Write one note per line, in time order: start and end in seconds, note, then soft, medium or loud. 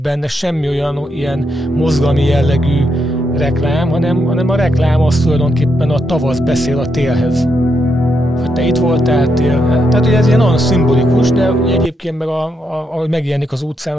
0.41 11.86 E2 medium
0.41 11.86 B2 medium
0.41 1.52 G4 loud
1.51 2.58 F#4 loud
2.18 11.86 F#5 medium
2.38 11.86 E5 medium
2.57 3.67 G4 medium
3.67 4.79 G4 medium
4.78 5.53 F#4 medium
5.51 5.62 G4 medium
5.61 5.72 F#4 medium
5.71 5.79 E4 medium
5.77 5.87 F#4 medium
9.13 10.79 A4 loud
10.78 11.33 G4 medium
11.35 11.86 G4 medium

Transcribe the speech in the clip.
benne semmi olyan ilyen mozgalmi jellegű reklám, hanem, hanem a reklám az tulajdonképpen a tavasz beszél a télhez hogy te itt voltál, tél. Tehát hogy ez ilyen nagyon szimbolikus, de egyébként meg a, a, ahogy megjelenik az utcán,